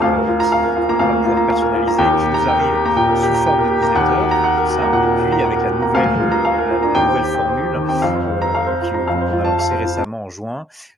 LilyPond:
<<
  \new Staff \with { instrumentName = "Grand piano" } { \time 4/4 \key bes \major \tempo 4 = 120 << { r8. bes''8 r2 r8. | r8. bes''8 r2 r8. | r8. bes''8 r2 r8. | r8. bes''8 r8. g''8 r4. |
r8. bes''8 r4. a''8 r8. | } \\ { f''16 bes'16 f'8 f''16 bes'16 f'16 bes''16 f''16 bes'16 f'16 bes''16 f''16 bes'16 f'16 bes''16 | g''16 bes'16 g'8 g''16 bes'16 g'16 bes''16 g''16 bes'16 g'16 bes''16 g''16 bes'16 g'16 bes''16 | ges''16 bes'16 ges'8 ges''16 bes'16 ges'16 bes''16 ges''16 bes'16 ges'16 bes''16 ges''16 bes'16 ges'16 bes''16 | f''16 bes'16 f'8 f''16 bes'16 f'16 bes''16 r16 c''16 g'16 g''16 c''16 g'16 ees16 g''16 |
f''16 c''16 f'8 f''16 c''16 f'16 bes''16 f''16 c''16 f'8 f''16 c''16 f'16 a''16 | } >> }
  \new Staff \with { instrumentName = "Grand piano" } { \clef bass \time 4/4 \key bes \major d,4.~ d,16 bes16 d,4.~ d,16 bes16 | ees,4.~ ees,16 bes16 bes,8 r4 r16 bes16 | ees,4.~ ees,16 bes16 bes,8 r4 r16 bes16 | d,4.~ d,16 d'16 ees,4.~ ees,16 c'16 |
f,4.~ f,16 c'16 f,4.~ f,16 c'16 | }
>>